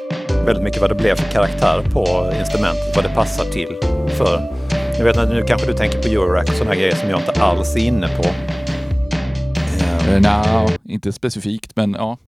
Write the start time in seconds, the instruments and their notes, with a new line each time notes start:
Already playing: synth texture D4 D5, vibraphone C5
0.11 snare
0.29 detuned saw bass A1, tine electric piano C4 D4 G4 B4, vibraphone D5, kick, closed hi-hat
0.73 closed hi-hat
0.97 detuned saw bass G1, snare
1.17 snare, closed hi-hat, maracas
1.43 snare
1.61 snare, closed hi-hat, triangle
1.85 kick
2.06 vibraphone E5, closed hi-hat
2.31 snare
2.49 vibraphone D5, open hi-hat, triangle
2.93 vibraphone E5, snare, closed hi-hat, maracas
3.20 snare
3.38 vibraphone B4, closed hi-hat
3.82 detuned saw bass D2, tine electric piano C4 E4 F4 A4, vibraphone C5, kick, closed hi-hat
4.07 snare
4.26 vibraphone E5, closed hi-hat
4.50 detuned saw bass C2
4.70 vibraphone D5, snare, closed hi-hat, maracas
4.94 closed hi-hat
5.14 kick, closed hi-hat, triangle
5.38 vibraphone C5
5.58 closed hi-hat
5.84 snare
6.03 closed hi-hat
6.26 detuned saw bass D2, vibraphone B4
6.45 vibraphone A4, snare, closed hi-hat, triangle, maracas
6.72 snare
6.91 vibraphone D5, snare, closed hi-hat
7.16 snare
7.35 detuned saw bass D2, tine electric piano C4 E4 F4 A4, snare, closed hi-hat
7.79 closed hi-hat
8.03 detuned saw bass C2, snare
8.23 snare, closed hi-hat, maracas
8.49 snare
8.67 snare, closed hi-hat, triangle
8.91 kick
9.11 snare, closed hi-hat
9.35 closed hi-hat
9.55 detuned saw bass D2, snare, closed hi-hat, triangle
9.79 snare, closed hi-hat
9.99 snare, closed hi-hat, maracas
10.23 snare, closed hi-hat
10.43 detuned saw bass F2, vibraphone A4, snare, closed hi-hat
10.67 snare, closed hi-hat